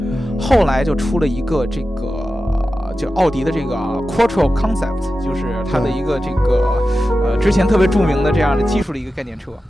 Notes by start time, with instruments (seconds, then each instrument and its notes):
Already playing: analog synth bass E1, analog synth pad G#3 B3 E4, synth texture C#5 C#6, sub drop
0.03 shaker
0.15 shaker
0.27 shaker
0.40 shaker
0.51 analog synth bass E1, shaker
0.64 shaker
0.76 shaker
0.89 shaker
1.00 shaker
1.13 shaker
1.25 shaker
1.37 shaker
1.49 shaker
1.62 shaker
1.73 shaker
1.86 shaker
1.98 shaker
2.11 shaker
2.22 shaker
2.35 shaker
2.46 analog synth bass F#1, analog synth pad F#3 C#4 G#4 A#5, shaker
2.59 shaker
2.71 shaker
2.84 shaker
2.95 shaker
3.08 shaker
3.20 shaker
3.33 shaker
3.44 shaker
3.57 shaker
3.68 shaker
3.81 shaker
3.93 shaker
4.06 shaker
4.17 shaker
4.30 shaker
4.41 analog synth bass F#1, analog synth pad F#4, shaker
4.54 shaker
4.66 shaker
4.79 shaker
4.90 shaker
5.03 shaker
5.15 shaker
5.28 shaker
5.39 shaker
5.52 shaker
5.64 shaker
5.76 shaker
5.88 shaker
6.01 shaker
6.12 shaker
6.25 shaker
6.36 analog synth bass G#1, analog synth pad G#3 B3 D#4, analog synth lead B4, shaker
6.50 shaker
6.61 shaker
6.74 shaker
6.86 shaker
6.98 shaker
7.10 analog synth lead A#4, shaker
7.23 shaker
7.34 shaker
7.47 shaker
7.59 shaker
7.71 shaker
7.83 analog synth lead G#4, shaker
7.96 shaker
8.07 shaker
8.20 shaker
8.32 analog synth bass G#1, analog synth pad G#4, shaker
8.45 shaker
8.56 shaker
8.69 shaker